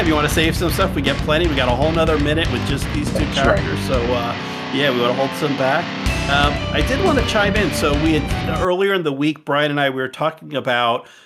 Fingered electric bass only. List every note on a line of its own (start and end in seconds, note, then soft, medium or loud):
0.00 0.28 B0 medium
0.31 0.43 C1 medium
0.44 0.55 B0 medium
0.56 0.68 B0 medium
0.69 0.81 B0 medium
0.81 1.05 B0 medium
1.07 1.18 F#1 loud
1.18 1.42 B0 medium
1.44 1.68 B0 medium
1.69 1.81 B0 medium
1.82 1.93 F#1 medium
1.94 2.06 B0 medium
2.07 2.19 B0 medium
2.19 2.43 B0 medium
2.45 2.68 G1 medium
2.69 2.81 B0 medium
2.82 2.93 B0 medium
2.94 3.05 B0 medium
3.06 3.18 B0 medium
3.20 3.43 C1 medium
3.44 3.56 B0 medium
3.57 3.92 G1 medium
3.94 4.06 B0 medium
6.06 6.42 B0 loud
6.43 6.54 D1 medium
6.55 6.79 B0 medium
6.81 7.04 B0 medium
7.04 7.17 B0 medium
7.19 7.42 C1 medium
7.42 7.55 B0 medium
7.56 7.79 D1 loud
7.80 7.93 B0 medium
7.94 8.05 B0 loud
8.06 8.16 B0 medium
8.17 8.30 B0 medium
8.30 8.42 E1 medium
8.43 8.65 B0 medium